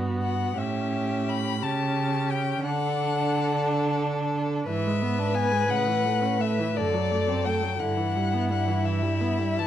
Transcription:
0.00 0.54 G2 soft
0.00 0.57 B3 soft
0.00 0.54 F#4 soft
0.23 0.59 F#5 soft
0.57 1.63 A2 soft
0.57 1.61 C#4 soft
0.57 1.60 G4 soft
0.57 1.31 E5 soft
1.29 1.65 B5 medium
1.62 2.64 C#3 soft
1.62 2.66 C#4 soft
1.62 2.62 G4 soft
1.62 2.33 A5 medium
2.31 2.65 G5 medium
2.65 4.66 D3 soft
2.65 4.69 D4 medium
2.65 4.66 A4 soft
2.65 4.00 F#5 medium
4.69 5.72 G#2 soft
4.69 4.88 E3 medium
4.69 6.79 B4 soft
4.69 5.36 E5 medium
4.87 5.03 G#3 soft
5.02 5.20 B3 soft
5.19 5.36 D4 soft
5.34 5.53 B3 soft
5.34 5.72 G#5 medium
5.52 5.68 G#3 soft
5.69 6.79 A2 soft
5.69 5.89 C#3 soft
5.69 6.42 F#5 medium
5.88 6.08 E3 soft
6.06 6.24 A3 soft
6.22 6.42 C#4 soft
6.40 6.61 A3 soft
6.40 6.78 E5 medium
6.59 6.75 E3 soft
6.76 7.81 F#2 soft
6.76 6.95 D3 soft
6.76 7.81 A4 soft
6.76 7.46 D5 medium
6.94 7.13 F#3 soft
7.11 7.30 A3 soft
7.28 7.47 C4 soft
7.45 7.64 A3 soft
7.45 7.81 G5 medium
7.62 7.78 F#3 soft
7.78 9.66 G2 soft
7.78 7.98 D3 soft
7.78 9.66 E4 soft
7.78 8.50 F#5 medium
7.97 8.18 E3 soft
8.16 8.35 G3 soft
8.34 8.52 B3 soft
8.50 8.69 G3 soft
8.50 8.86 F#5 medium
8.68 8.84 E3 soft
8.84 9.04 E3 soft
8.84 9.60 E5 medium
9.02 9.22 G3 soft
9.21 9.40 B3 soft
9.39 9.60 G3 soft
9.59 9.66 E3 soft
9.59 9.66 A5 medium

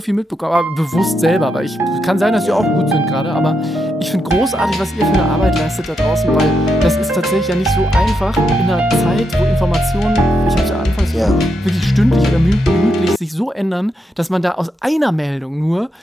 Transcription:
0.55 0.94 C6 medium
0.92 2.58 A#2 soft
0.92 1.79 F3 soft
0.98 2.65 G#3 soft
0.98 1.04 A#5 medium
1.03 2.67 D#4 soft
1.26 1.83 G5 medium
1.80 2.64 F3 soft
1.80 2.65 C4 soft
1.80 2.19 G#5 medium
2.22 2.61 F5 medium
2.59 4.29 A#2 soft
2.59 3.32 D#3 soft
2.59 2.92 F5 medium
2.66 4.34 D3 soft
2.66 4.32 G3 soft
2.91 3.31 G5 medium
3.33 4.31 D#3 soft
3.33 4.32 C4 soft
3.33 3.77 F5 medium
3.75 4.14 D#5 medium
4.31 5.11 D#2 medium
4.31 4.60 G5 medium
4.31 kick soft
4.31 ride soft
4.59 5.02 A#5 medium
4.72 hi-hat pedal medium
4.72 ride medium
5.01 5.54 D#3 medium
5.01 5.54 G3 soft
5.01 5.54 D4 soft
5.01 5.54 F4 soft
5.01 5.16 G#5 medium
5.01 ride soft
5.14 5.80 A#1 medium
5.14 5.41 G5 medium
5.14 kick soft
5.14 ride soft
5.43 6.00 F5 medium
5.43 kick soft
5.56 cross-stick soft
5.56 hi-hat pedal soft
5.56 ride medium
5.83 muted upright bass stroke soft
5.83 ride soft
5.98 6.78 A1 medium
5.98 6.38 D#5 medium
5.98 kick soft
5.98 ride soft
6.27 6.80 D#3 medium
6.27 6.80 A3 medium
6.27 6.80 C4 medium
6.27 6.80 G4 medium
6.40 6.69 G5 medium
6.40 hi-hat pedal medium
6.40 ride medium
6.67 6.80 D#5 medium
6.67 ride soft
6.80 7.61 D2 medium
6.80 7.10 D5 medium
6.80 kick soft
6.80 ride soft
7.09 7.14 C5 medium
7.23 7.56 C5 medium
7.23 cross-stick soft
7.23 hi-hat pedal soft
7.23 ride medium
7.52 ride soft
7.65 8.45 G1 medium
7.65 7.95 G5 medium
7.65 kick soft
7.65 ride soft
7.93 8.37 A#5 loud
7.93 kick medium
7.93 ride medium
8.07 hi-hat pedal medium
8.34 8.48 D3 medium
8.34 8.49 G3 medium
8.34 8.48 A#3 medium
8.34 8.49 F4 medium
8.34 8.49 G#5 medium
8.34 ride soft
8.48 9.15 A#1 medium
8.48 8.79 G5 medium
8.48 kick soft
8.48 ride soft
8.79 9.30 F5 medium
8.90 9.16 D3 medium
8.90 9.17 G3 medium
8.90 9.17 A#3 medium
8.90 9.17 F4 medium
8.90 cross-stick medium
8.90 hi-hat pedal soft
8.90 ride medium
9.18 muted upright bass stroke soft
9.18 ride soft
9.32 10.12 F1 medium
9.32 9.76 D#5 medium
9.32 kick soft
9.32 ride medium
9.74 10.03 F5 medium
9.74 hi-hat pedal soft
9.74 ride medium
10.02 10.18 F5 medium
10.02 ride soft
10.15 10.55 E1 medium
10.15 10.81 E3 medium
10.15 10.81 G#3 medium
10.15 10.81 D4 medium
10.15 10.81 F#4 medium
10.15 10.45 G#5 medium
10.15 kick soft
10.15 ride soft
10.46 10.55 G#5 medium
10.53 10.96 D2 medium
10.53 10.58 D#5 soft
10.53 hi-hat pedal medium
10.53 ride medium
10.57 10.91 E5 medium
10.57 cross-stick medium
10.85 kick medium
10.85 ride soft
10.99 11.38 D#2 medium
10.99 kick soft
10.99 ride soft
11.27 11.40 D#3 medium
11.27 11.40 G3 medium
11.27 11.40 C4 medium
11.27 11.40 F4 medium
11.27 kick medium
11.40 11.80 G2 medium
11.40 hi-hat pedal soft
11.40 ride medium
11.68 ride soft
11.82 12.48 C2 medium
11.82 kick soft
11.82 ride soft
12.11 12.23 D#3 medium
12.11 12.23 A#3 medium
12.11 12.23 D4 medium
12.11 12.24 F4 medium
12.24 cross-stick soft
12.24 hi-hat pedal medium
12.24 ride medium
12.51 12.65 C3 medium
12.51 ride soft
12.66 13.16 F2 medium
12.66 13.06 F3 medium
12.66 13.06 G#3 soft
12.66 13.06 D#4 soft
12.66 13.07 G4 medium
12.66 kick soft
12.66 ride medium
12.94 ride soft
13.07 13.16 F3 medium
13.07 13.16 G#3 medium
13.07 13.16 D#4 soft
13.07 13.16 G4 medium
13.07 hi-hat pedal soft
13.07 ride medium

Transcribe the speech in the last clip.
viel mitbekommen, aber bewusst selber, weil ich kann sein, dass die Ja. auch gut sind gerade, aber ich finde großartig, was ihr für eine Arbeit leistet da draußen, weil das ist tatsächlich ja nicht so einfach in einer Zeit, wo Informationen, ich habe es ja anfangs gesagt, Ja. wirklich stündlich oder minü- minütlich sich so ändern, dass man da aus einer Meldung nur